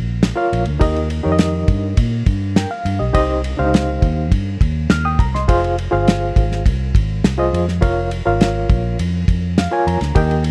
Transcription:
0.00 0.31 A#1 medium
0.23 snare loud
0.23 ride medium
0.36 0.63 F4 medium
0.36 0.63 A#4 medium
0.36 0.63 C#5 medium
0.36 0.63 F5 loud
0.53 0.65 A#1 medium
0.53 ride medium
0.66 0.79 D2 medium
0.66 ride soft
0.80 1.19 D#2 loud
0.80 1.64 D#3 medium
0.80 1.07 D#4 medium
0.80 1.07 G4 medium
0.80 1.07 A#4 medium
0.80 1.08 D#5 loud
0.80 kick medium
0.80 ride medium
0.96 ride soft
1.10 ride medium
1.23 1.63 F2 medium
1.23 1.95 D#4 medium
1.23 1.95 G4 medium
1.23 1.95 A#4 medium
1.23 1.31 C#5 medium
1.32 1.99 D#5 medium
1.39 snare loud
1.39 ride medium
1.68 1.94 G2 medium
1.68 kick medium
1.68 ride medium
1.97 2.23 A#2 loud
1.97 kick medium
1.97 ride medium
2.26 2.65 G2 loud
2.26 kick medium
2.26 ride medium
2.56 2.70 A#4 medium
2.56 2.70 G5 medium
2.56 snare loud
2.56 ride medium
2.71 2.98 F5 medium
2.85 2.98 G2 loud
2.85 ride medium
2.99 3.13 B1 medium
2.99 3.12 G4 medium
2.99 3.13 D#5 medium
3.13 3.53 C2 loud
3.13 3.98 C3 medium
3.13 3.40 D#4 medium
3.13 3.41 G4 medium
3.13 3.41 C5 medium
3.13 3.41 D#5 loud
3.13 kick medium
3.13 ride medium
3.44 ride medium
3.57 3.97 C#2 medium
3.57 3.64 D4 medium
3.57 4.29 G4 medium
3.57 4.30 C5 medium
3.57 4.30 F5 medium
3.64 4.32 D#4 medium
3.74 snare loud
3.74 ride medium
4.02 4.32 D#2 medium
4.02 kick medium
4.02 ride medium
4.32 4.57 G2 medium
4.32 kick medium
4.32 ride medium
4.61 4.86 D#2 loud
4.61 kick medium
4.61 ride medium
4.90 5.16 D#2 medium
4.90 5.04 F6 medium
4.90 snare loud
4.90 ride medium
5.05 5.19 G5 medium
5.05 5.19 D#6 medium
5.19 5.45 C2 medium
5.19 5.33 A#5 medium
5.19 kick loud
5.19 ride medium
5.34 5.62 D#5 medium
5.34 5.62 C6 medium
5.34 snare soft
5.48 5.87 F1 loud
5.48 5.75 F4 medium
5.48 5.75 G#4 medium
5.48 5.75 C5 medium
5.48 5.75 F5 medium
5.48 kick medium
5.48 ride medium
5.64 ride soft
5.78 ride medium
5.91 6.31 G1 loud
5.91 6.63 F4 medium
5.91 6.63 G#4 medium
5.91 6.63 C5 medium
5.91 6.63 F5 medium
6.08 snare loud
6.08 ride medium
6.36 6.62 G#1 loud
6.36 kick medium
6.36 ride medium
6.52 snare soft
6.66 6.91 C2 loud
6.66 kick medium
6.66 ride medium
6.95 7.20 G#1 medium
6.95 kick loud
6.95 ride medium
7.24 7.49 C2 medium
7.24 snare loud
7.24 ride medium
7.38 7.65 F4 medium
7.38 7.65 G#4 medium
7.38 7.65 C5 medium
7.38 7.65 D#5 loud
7.53 7.79 F2 loud
7.53 ride medium
7.68 snare soft
7.81 8.21 F1 loud
7.81 8.08 F4 medium
7.81 8.09 A#4 medium
7.81 8.09 C#5 medium
7.81 8.09 F5 loud
7.81 kick loud
7.81 ride medium
8.11 ride medium
8.25 8.65 G#1 medium
8.25 8.97 F4 medium
8.25 8.97 A#4 medium
8.25 8.97 C#5 medium
8.25 8.97 F5 medium
8.41 snare loud
8.41 ride medium
8.70 8.95 A#1 loud
8.70 kick loud
8.70 ride medium
8.99 9.25 F2 loud
8.99 ride medium
9.28 9.66 F2 medium
9.28 kick medium
9.28 ride medium
9.58 9.85 F5 medium
9.58 snare loud
9.58 ride medium
9.71 9.98 F4 medium
9.71 9.98 A#4 medium
9.71 9.99 C#5 medium
9.71 9.99 G#5 medium
9.87 9.99 F2 medium
9.87 10.14 A#5 medium
9.87 ride medium
10.01 10.14 D2 medium
10.01 snare soft
10.01 ride soft
10.15 10.51 D#2 loud
10.15 10.51 D#3 medium
10.15 10.42 G4 medium
10.15 10.43 A#4 medium
10.15 10.43 D#5 medium
10.15 10.43 G5 medium
10.15 kick loud
10.15 ride medium
10.31 ride soft
10.44 ride medium

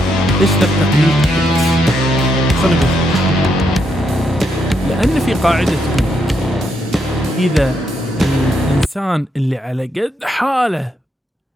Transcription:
0.00 0.25 F#1 loud
0.00 0.28 F#2 loud
0.29 0.88 G1 loud
0.29 0.91 G2 loud
0.29 kick medium
0.29 crash medium
0.61 snare loud
0.61 crash medium
0.92 1.22 D2 loud
0.92 1.23 D3 medium
0.92 crash medium
1.10 snare soft
1.24 1.83 E2 loud
1.24 1.86 E3 loud
1.24 kick loud
1.24 crash medium
1.55 crash medium
1.87 2.46 C2 medium
1.87 2.50 C3 loud
1.87 snare loud
1.87 crash medium
2.19 crash medium
2.50 3.10 E1 medium
2.50 3.13 E2 loud
2.50 kick loud
2.50 crash medium
2.82 kick medium
2.82 crash medium
3.13 3.73 F#1 medium
3.13 3.76 F#2 medium
3.13 snare medium
3.29 high tom medium
3.45 mid tom medium
3.60 floor tom medium
3.76 4.36 B0 loud
3.76 kick medium
3.76 open hi-hat medium
4.09 open hi-hat soft
4.40 4.70 B0 medium
4.40 snare loud
4.40 open hi-hat medium
4.71 5.01 F#1 medium
4.71 kick medium
4.71 open hi-hat medium
5.03 5.33 B0 medium
5.03 kick medium
5.03 open hi-hat medium
5.35 5.95 D1 medium
5.35 open hi-hat medium
5.67 snare loud
5.67 open hi-hat medium
5.98 6.28 B0 medium
5.98 kick loud
5.98 open hi-hat medium
6.30 6.60 B0 medium
6.30 kick medium
6.30 open hi-hat medium
6.61 open hi-hat medium
6.93 7.23 D1 loud
6.93 snare loud
6.93 open hi-hat medium
7.24 open hi-hat medium
7.56 kick loud
7.56 open hi-hat medium
7.88 open hi-hat medium
8.20 8.80 B0 medium
8.20 snare loud
8.20 open hi-hat medium
8.52 open hi-hat medium
8.83 8.86 B0 medium
8.83 open hi-hat medium

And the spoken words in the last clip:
اشتر تقليد وبس. خل أقول لك ليش. لأن في قاعدة تقول لك إذا الإنسان اللي على قد حاله